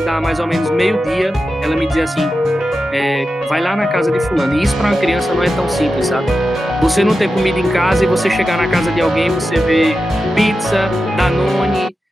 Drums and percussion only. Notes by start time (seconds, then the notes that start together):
0.24 kick, closed hi-hat
0.52 snare, closed hi-hat
0.79 closed hi-hat
1.08 closed hi-hat
1.34 kick, closed hi-hat
1.62 closed hi-hat
1.90 kick, closed hi-hat
2.17 snare, closed hi-hat
2.45 closed hi-hat
2.72 closed hi-hat
3.82 high tom
3.95 high tom
4.09 mid tom
4.23 kick
4.37 snare
4.51 floor tom
4.64 kick, crash
4.93 closed hi-hat
5.19 closed hi-hat
5.46 snare, closed hi-hat
5.73 closed hi-hat
6.01 closed hi-hat
6.27 kick, closed hi-hat
6.55 closed hi-hat
6.83 kick, closed hi-hat
7.10 snare, closed hi-hat
7.37 closed hi-hat
7.65 closed hi-hat
7.92 kick, closed hi-hat
8.20 closed hi-hat
8.46 closed hi-hat
8.73 snare, closed hi-hat
9.01 closed hi-hat
9.29 closed hi-hat
9.56 kick, closed hi-hat
9.83 closed hi-hat
10.10 kick, closed hi-hat
10.38 snare, closed hi-hat
10.65 closed hi-hat
10.93 closed hi-hat
11.20 kick, closed hi-hat
11.48 closed hi-hat
11.75 closed hi-hat